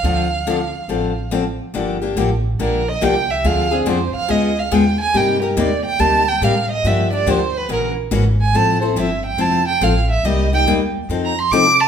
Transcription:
Already playing: F5
0.03 D2 D3 F3 C4 D4 A4
0.47 D3 F3 C4 D4 A4
0.88 A1 D3 F3 C4 D4 A4
1.31 D3 F3 C4 D4 A4
1.74 G1 D3 F3 A#3 D4 G4
2.02 A#3 D4 G4
2.16 A1 D3 F3 A#3 D4 G4
2.59 A#1 D3 F3 A#3 D4 G4 A#4
2.88 D#5
3.01 C2 D3 F3 A#3 D4 G4 G5
3.30 E5
3.44 D2 D3 F3 C4 D4 G#4 F5
3.71 C4 D4 G#4
3.86 F2 D3 F3 C4 D4 G#4 C5
4.14 F5, muted upright bass stroke
4.28 C#2 C#3 G#3 B3 F4 G#4 D#5
4.59 F5
4.71 D#2 C#3 G#3 B3 F4 G#4 G5
5.01 G#5
5.14 G2 C3 G3 A#3 D#4 G4 G5
5.42 A#3 D#4 G4 A#4
5.57 D#2 C3 G3 A#3 D#4 G4 D5
5.85 G5
5.99 D2 C3 G3 A#3 D#4 G4 A5
6.28 G5
6.41 A2 C3 G3 A#3 D#4 G4 F5
6.71 D#5
6.84 G2 D3 F3 A#3 D4 G4 E5
7.11 A#3 D4 G4 D5
7.26 D2 D3 F3 A#3 D4 G4 C5
7.57 B4
7.69 A#1 C#3 E3 A#3 C#4 F#4 A#4
8.11 G#1 C#3 E3 A#3 C#4 F#4
8.41 G#5
8.53 A1 F3 C4 E4 A4 A5
8.82 C4 E4 A4 C5
8.96 G1 F3 C4 E4 A4 E5
9.26 G5
9.38 F1 F3 C4 E4 A4 A5
9.68 G5
9.81 A1 F3 C4 E4 A4 F5
10.11 E5
10.23 C2 C3 G3 A#3 D#4 G4 D#5
10.53 A#3 D#4 G4 G5
10.66 D#2 C3 G3 A#3 D#4 G4
11.09 F2 F3 C4 D#4 A4
11.25 A#5
11.39 C6
11.51 C3 F3 C4 D#4 A4 D6
11.80 A5

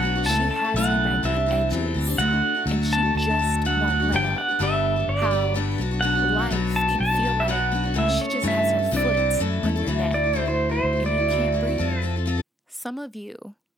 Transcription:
Already playing: B1 F#5
0.02 F#3 B3 D4
0.07 F#4
0.15 B3 D4 F#4
0.26 C#2 C#3 E3 A3 C#4 A4 A5
0.40 A3 C#4 A4
0.51 A5
0.65 A3 C#4 A4
0.74 B1 C#3 E3 A3 C#4 A4 F#5
1.23 C2 C3 E3 C4 D4 G4 E5
1.34 C4 D4 G4
1.46 E3 C4 D4 G4
1.71 E2 C3 E3 C4 D4 G4
1.94 D2 E3 C4 D4 G4
2.07 C4 D4 G4
2.18 D2 D3 F#3 A3 D4 F#4 F#5
2.31 A3 D4 F#4
2.55 A3 D4 F#4
2.66 D2 D3 F#3 A3 D4 F#4
2.93 A5
3.03 A3 D4 F#4
3.15 D2 A5
3.27 A3 D4 F#4
3.39 F#3 A3 D4 F#4
3.65 D3 F#3 A3 D4 F#4 F#5
3.88 F#3 A3 D4 F#4
4.00 D4 F#4
4.04 A3
4.12 G1 G2 D3 G3 B3 D4 G4 G5
4.23 G3 B3 D4 G4
4.38 F#5
4.48 G3 B3 D4 G4
4.59 G1 G2 D3 G3 B3 D4 G4 E5
4.96 G3 B3 D4 G4
5.08 G1 D5
5.21 G3 B3 D4 G4
5.31 G3 B3 D4 G4
5.54 G2 D3 G3 B3 D4 G4
5.78 B1 F#3 B3 D4 F#4
5.91 B3 D4 F#4
6.01 B2 F#3 B3 D4 F#4 F#5
6.15 B3 D4 F#4
6.39 B3 D4 F#4
6.50 B1 B2 F#3 B3 D4 F#4
6.76 A5
6.88 B3 D4 F#4
7.00 B1 A5
7.11 B3 D4 F#4
7.23 F#3 B3 D4 F#4
7.40 E5
7.48 B2 F#3 B3 D4 F#4 F#5
7.72 F#3 B3 D4 F#4
7.84 B3 D4 F#4
7.94 C#2 C#3 E3 A3 C#4 A4
7.98 E5
8.07 A3 C#4 A4
8.21 C#5
8.30 A3 C#4 A4
8.42 G2 C#3 E3 A3 C#4 A4
8.48 E5
8.79 A3 C#4 A4
8.91 C2 C3 E3 C4 D4 G4
8.96 D5
9.05 G4
9.09 C4
9.17 E3 C4 D4 G4
9.39 F#2 A2 E3 A3 C#4 E4 A4
9.63 E2 A3 C#4 E4 A4
9.76 A3 C#4 E4 A4
9.87 D2 D3 E3 A3 E4 F#4
10.11 E3 A3 E4 F#4 D5
10.24 A3 E4 F#4
10.33 D3 E3 A3 E4 F#4
10.38 C5
10.46 A3 E4 F#4 C5
10.69 A3 E4 F#4 C5
10.83 D2
10.93 E4 F#4
10.97 A3
11.05 E3 A3 E4 F#4 D5
11.18 A3 E4 F#4
11.30 D3 E3 A3 E4 F#4
11.52 E3 A3 E4 F#4
11.67 A3 E4 F#4
11.78 F2 F3 C4 F4 A4
12.02 F3 C4 F4 A4
12.16 C4 F4 A4
12.26 F3 C4 F4 A4
12.38 A4

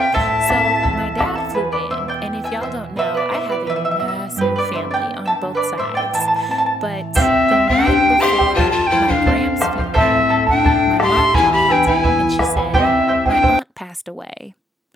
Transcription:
Already playing: C3 C5 E5 F5 G5
0.14 A2 E4 A4 C5 E5 A5, bombo low
0.47 C4 E4 A4 E5 A5, bombo rim, bombo low
0.65 E4 A4 A5
0.82 E2 E4 A4 E5 A5, bombo low
1.18 C4 E4 A4 E5 A5, bombo rim, bombo low
1.22 A4
1.36 E4 A4 A5
1.54 E2 G#4 B4
1.72 B4 D5
1.90 B2 C5 E5
2.08 D5 G5
2.26 E3
2.44 E5 G#5
2.61 B2 C5 E5
2.96 B2 B4 E5
3.14 B4 D5
3.31 E4 C5 E5
3.49 B4 D5
3.66 E3 B4
3.70 E5
3.76 E5
3.85 E5
3.91 E5
4.00 B2 E5
4.08 E5
4.36 G2 G4
4.41 B4
4.56 B4 D5
4.73 D3 C5 E5
4.91 D5 G5
5.09 B3
5.25 E5 A5
5.43 D3
5.55 B4 D5
5.78 A2 C5 E5
5.95 D5 G5
6.13 E3 E5 A5
6.21 A5
6.28 A5
6.36 A5
6.43 A5
6.49 C4 A5
6.58 A5
6.66 A5
6.83 E3
7.15 C3 C4 E4 G4 C5 E5 F5 G5, bombo low
7.22 E5
7.50 C4 E4 C5 E5 G5
7.68 D4 E4 C5 G5, bombo low
7.86 E4 G4 C5 E5 G5, bombo low
8.20 C4 E4 G4 C5 E5 G5 C6, bombo rim
8.38 E4 C5 G5, bombo low
8.54 F2 F4 A4 C5 F5 A5, bombo low
8.70 F4 A5
8.87 E4 G5
8.91 F3 A4 C5 F5
9.07 D4 C5 F5 G5, bombo low
9.26 C4 A4 C5 F5, bombo low
9.60 F3 A4 C5 F5, bombo rim
9.78 C5 F5, bombo low
9.94 A2 E4 A4 C5 E5 A5, bombo low
9.99 C4
10.29 A3 E4 A4 E5 A5
10.47 D4 E4 A4 G5 A5, bombo low
10.64 E4 A4 E5 A5, bombo low
10.99 A3 E4 G4 A4 E5 A5 C6, bombo rim
11.17 E4 A4 A5, bombo low
11.34 E2 E4 G#4 B4 E5 G#5, bombo low
11.52 G4 B5
11.69 E3 D4 E4 B4 E5 G5 G#5
11.87 E4 B4 G#5, bombo low
12.04 B3 E4 B4 E5 G#5, bombo low
12.39 E3 E4 B4 E5 G#5, bombo rim, bombo low
12.56 E4 B4 G#5, bombo low
12.74 C3 C4 E4 G4 C5 E5 G5, bombo low
12.78 E5
13.08 E4 C5 E5 G5
13.26 D4 E4 C5 G5 G#5, bombo low
13.32 G5
13.42 E4 C5 E5 G5, bombo low

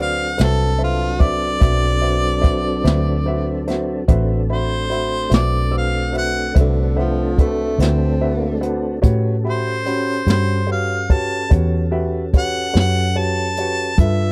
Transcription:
Already playing: D2 F#3 C4 D4 F#4 A4 B4 C5 D5
0.02 F5
0.38 C2 F#4 B4 C5 E5, snare, closed hi-hat
0.44 A4
0.78 A4 B4 C5 E5
0.84 F4
1.19 F#4 B4 C5 D5 E5, kick, closed hi-hat
1.60 B1 F#4 B4 C5 E5, kick, closed hi-hat
2.01 F#4 B4 C5 E5
2.41 F#4 B4 C5 E5, kick, closed hi-hat
2.84 D2 F#4 B4 C5 E5, snare, closed hi-hat
3.26 F#4 B4 C5 E5
3.67 F#4 B4 C5 E5, snare, closed hi-hat
4.08 A1 A3 C4 D4 F#4 A4 B4 C5 E5, kick, closed hi-hat
4.50 F#4 C5 E5 B5
4.90 F#4 C5 E5 B5, closed hi-hat
5.29 B1 F#4 B4 C5 E5, closed hi-hat
5.34 D5, snare
5.71 F#4 B4 C5 E6
5.78 F5
6.13 F#4 B4 C5 E5, closed hi-hat
6.18 F#5
6.54 C2 F#4 B4 C5 E5, kick, closed hi-hat
6.60 D3
6.96 F3 B4 C5 E5 F#5
7.38 A3 F#4 B4 C5 E5, kick, closed hi-hat
7.78 D2 C4 F#4 B4 C5 E5, snare, closed hi-hat
8.21 F#4 B4 C5 E5
8.61 F#4 B4 C5 F#5, closed hi-hat
9.02 A2 C#4 F#4 G4 A4 B4 C#5, kick, closed hi-hat
9.43 F#4 G4 E5 B5
9.50 C5
9.85 C#4 F#4 G4 B5, closed hi-hat
10.27 G2 C#4 F#4 G4 B5, snare, closed hi-hat
10.32 C5
10.67 F#4 G4 B4 C#5
10.72 F5
11.09 F#4 G4 B4 C#5 A5, kick, closed hi-hat
11.49 E2 F#4 G4 B4 C#5, kick, closed hi-hat
11.91 F#4 G4 B4 E5
12.34 F#4 G4 B4 C#5, kick, closed hi-hat
12.38 F#5
12.73 F#2 F#4 G4 B4 C#5, snare, closed hi-hat
12.80 F#5
13.16 F#4 G4 B4 C#5 A5
13.57 F#4 G4 B4 C#5, closed hi-hat
13.98 G2 D4 F4 A4 B4 E5, kick, closed hi-hat

